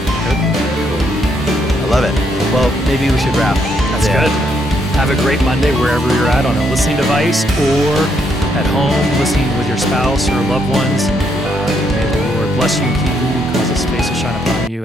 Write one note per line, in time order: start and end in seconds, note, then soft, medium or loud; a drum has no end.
0.00 1.20 A4 medium
0.00 0.53 E5 medium
0.00 0.54 C#6 medium
0.07 0.29 A1 loud
0.07 0.27 A2 loud
0.07 0.27 E3 loud
0.07 0.30 A3 loud
0.07 0.20 C6 loud
0.07 kick loud
0.07 crash loud
0.20 0.31 A5 medium
0.20 snare soft
0.28 0.52 A1 medium
0.28 0.48 A2 medium
0.28 0.48 E3 medium
0.28 0.42 G5 medium
0.28 kick loud
0.28 open hi-hat medium
0.42 0.54 E5 medium
0.53 0.98 D2 loud
0.53 0.98 D3 medium
0.53 0.99 A3 loud
0.53 0.99 D4 loud
0.53 0.66 D5 loud
0.53 snare loud
0.53 open hi-hat medium
0.65 0.76 C5 loud
0.77 0.88 A4 loud
0.77 open hi-hat medium
0.88 0.99 G4 loud
0.99 1.22 G1 loud
0.99 1.22 G2 medium
0.99 1.21 D3 loud
0.99 1.23 G3 medium
0.99 1.10 E4 loud
0.99 kick loud
0.99 open hi-hat medium
1.11 1.23 D#4 medium
1.23 1.67 D2 loud
1.23 1.68 D3 medium
1.23 1.69 A3 loud
1.23 1.69 D4 medium
1.23 1.46 D4 medium
1.23 kick loud
1.23 open hi-hat medium
1.46 2.82 G4 loud
1.46 snare loud
1.46 open hi-hat medium
1.68 2.13 C2 medium
1.68 2.15 C3 medium
1.68 2.14 G3 loud
1.68 2.15 C4 loud
1.68 kick loud
1.68 open hi-hat medium
1.93 kick loud
1.93 open hi-hat medium
2.14 2.38 G2 medium
2.14 2.38 G3 medium
2.14 2.38 D4 medium
2.14 2.39 G4 loud
2.14 3.07 A4 medium
2.14 3.07 E5 medium
2.14 3.07 C#6 medium
2.14 kick loud
2.14 open hi-hat medium
2.38 2.62 A1 loud
2.38 2.60 A2 loud
2.38 2.61 E3 loud
2.38 2.62 A3 loud
2.38 snare loud
2.38 open hi-hat medium
2.61 2.84 C2 loud
2.61 2.84 C3 loud
2.61 2.84 G3 loud
2.61 2.85 C4 loud
2.61 kick loud
2.61 open hi-hat medium
2.86 3.08 G2 loud
2.86 3.07 G3 loud
2.86 3.08 D4 loud
2.86 3.09 G4 loud
2.86 kick loud
2.86 open hi-hat medium
3.07 3.53 C2 medium
3.07 3.53 C3 loud
3.07 3.53 G3 loud
3.07 3.54 C4 loud
3.07 kick loud
3.07 open hi-hat medium
3.18 3.32 A5 loud
3.33 3.49 C6 loud
3.33 snare loud
3.33 open hi-hat medium
3.49 3.63 A5 loud
3.54 3.77 G2 medium
3.54 3.77 G3 medium
3.54 3.77 D4 medium
3.54 3.77 G4 loud
3.54 4.22 A4 medium
3.54 4.23 E5 medium
3.54 4.23 C#6 medium
3.54 kick loud
3.54 crash loud
3.65 3.79 A5 loud
3.77 4.00 A1 loud
3.77 4.00 A2 loud
3.77 4.01 E3 loud
3.77 4.01 A3 loud
3.77 3.96 C6 loud
3.77 kick loud
3.92 4.08 A5 medium
3.92 snare soft
4.02 4.23 A1 medium
4.02 4.20 A2 medium
4.02 4.21 E3 medium
4.02 kick loud
4.02 open hi-hat medium
4.09 4.99 A5 loud
4.23 4.67 D2 loud
4.23 4.68 D3 medium
4.23 4.69 A3 loud
4.23 4.70 D4 loud
4.23 4.93 A4 medium
4.23 snare loud
4.23 open hi-hat medium
4.48 open hi-hat medium
4.69 4.93 G1 loud
4.69 4.93 G2 loud
4.69 4.91 D3 loud
4.69 4.93 G3 loud
4.69 kick loud
4.69 open hi-hat medium
4.92 5.37 D2 medium
4.92 5.39 D3 loud
4.92 5.39 A3 medium
4.92 5.40 D4 loud
4.92 5.63 A4 medium
4.92 kick loud
4.92 open hi-hat medium
5.18 snare loud
5.18 open hi-hat medium
5.40 5.62 C2 medium
5.40 5.63 C3 medium
5.40 5.63 G3 medium
5.40 5.63 C4 medium
5.40 kick loud
5.40 open hi-hat medium
5.63 6.29 D#2 loud
5.63 6.31 D#3 loud
5.63 6.31 A#3 loud
5.63 6.32 D#4 loud
5.63 6.33 A#4 medium
5.63 6.33 D#5 medium
5.63 6.33 D#6 medium
5.63 kick loud
5.63 open hi-hat medium
5.76 5.87 C#6 medium
5.86 5.99 B5 medium
5.86 open hi-hat medium
5.99 6.13 A5 loud
6.09 snare loud
6.09 open hi-hat medium
6.13 6.23 B5 medium
6.25 6.35 A5 medium
6.31 6.76 C2 loud
6.31 6.78 C3 loud
6.31 6.76 G3 loud
6.31 6.78 C4 loud
6.31 6.56 F#5 loud
6.31 kick loud
6.31 open hi-hat medium
6.55 open hi-hat medium
6.60 7.48 E5 loud
6.77 7.01 G2 loud
6.77 7.01 G3 medium
6.77 7.02 D4 loud
6.77 7.02 G4 loud
6.77 7.47 A4 medium
6.77 7.49 E5 medium
6.77 7.48 C#6 medium
6.77 kick loud
6.77 open hi-hat medium
7.01 7.45 A2 loud
7.01 7.47 A3 medium
7.01 7.48 E4 medium
7.01 7.48 A4 loud
7.01 snare loud
7.01 open hi-hat medium
7.26 open hi-hat medium
7.48 7.65 G1 loud
7.48 7.70 G2 medium
7.48 7.70 D3 loud
7.48 7.71 G3 loud
7.48 9.33 G3 medium
7.48 9.32 D4 medium
7.48 9.32 A4 medium
7.48 kick loud
7.48 crash loud
7.71 7.87 G1 medium
7.71 7.93 G2 medium
7.71 7.94 D3 medium
7.71 7.94 G3 loud
7.71 open hi-hat medium
7.94 8.11 G1 loud
7.94 8.15 G2 medium
7.94 8.16 D3 medium
7.94 8.16 G3 medium
7.94 snare loud
7.94 open hi-hat medium
8.16 8.35 G1 loud
8.16 8.39 G2 medium
8.16 8.40 D3 loud
8.16 8.40 G3 loud
8.16 kick medium
8.16 open hi-hat medium
8.30 kick medium
8.30 snare soft
8.40 8.58 G1 medium
8.40 8.63 G2 loud
8.40 8.63 D3 medium
8.40 8.64 G3 loud
8.40 kick loud
8.40 high tom medium
8.64 8.87 G2 medium
8.64 8.81 G2 medium
8.64 8.87 D3 medium
8.64 8.87 G3 medium
8.64 kick medium
8.86 9.03 D2 medium
8.86 9.10 G2 medium
8.86 9.11 D3 medium
8.86 9.11 G3 medium
8.86 snare medium
8.92 9.14 E5 loud
9.01 snare medium
9.10 9.27 D2 medium
9.10 9.33 G2 medium
9.10 9.33 D3 medium
9.10 9.33 G3 loud
9.10 10.28 F#5 loud
9.10 snare loud
9.24 snare medium
9.34 9.55 G1 loud
9.34 10.06 G2 loud
9.34 10.03 D3 loud
9.34 13.02 G3 medium
9.34 10.03 G3 loud
9.34 13.02 D4 medium
9.34 13.02 A4 medium
9.34 kick loud
9.34 open hi-hat medium
9.56 9.78 G1 medium
9.80 10.23 G1 loud
9.80 snare loud
9.80 open hi-hat medium
10.03 11.18 G2 medium
10.03 11.19 D3 medium
10.03 11.18 G3 loud
10.03 kick medium
10.16 kick medium
10.27 10.49 G2 loud
10.27 10.76 G5 loud
10.27 kick loud
10.27 open hi-hat medium
10.49 10.71 G1 medium
10.73 11.16 G1 loud
10.73 10.98 E5 loud
10.73 snare loud
10.73 open hi-hat medium
10.99 11.46 D5 loud
11.09 kick medium
11.19 11.41 G1 loud
11.19 11.88 G2 loud
11.19 11.88 D3 loud
11.19 11.87 G3 loud
11.19 kick loud
11.19 open hi-hat medium
11.42 11.64 G1 medium
11.42 11.68 B4 medium
11.67 12.09 G1 loud
11.67 11.90 B4 loud
11.67 snare loud
11.67 open hi-hat medium
11.88 13.04 G2 medium
11.88 13.04 D3 medium
11.88 13.04 G3 loud
11.88 kick medium
11.93 12.15 C#5 medium
12.02 kick medium
12.13 12.34 G1 loud
12.13 12.62 B4 loud
12.13 kick loud
12.13 open hi-hat medium
12.35 12.57 G1 medium
12.59 12.80 G1 loud
12.59 12.82 E5 loud
12.59 snare loud
12.59 open hi-hat medium
12.81 13.03 G1 medium
12.81 13.99 F#5 loud
12.95 kick medium
13.05 13.27 E1 loud
13.05 13.73 E2 medium
13.05 13.74 B2 loud
13.05 13.75 E3 loud
13.05 14.67 F#4 medium
13.05 kick loud
13.05 open hi-hat medium
13.09 14.67 E3 medium
13.09 14.67 B3 medium
13.28 13.50 E1 medium
13.52 13.94 E1 medium
13.52 snare loud
13.52 open hi-hat medium
13.76 14.67 E2 medium
13.76 14.67 B2 medium
13.76 14.67 E3 medium
13.76 kick medium
13.88 kick medium
13.99 14.20 E2 loud
13.99 14.47 G#5 loud
13.99 kick medium
13.99 open hi-hat medium
14.21 14.43 E1 loud
14.45 14.67 B1 medium
14.45 14.67 E5 loud
14.45 snare loud
14.45 open hi-hat medium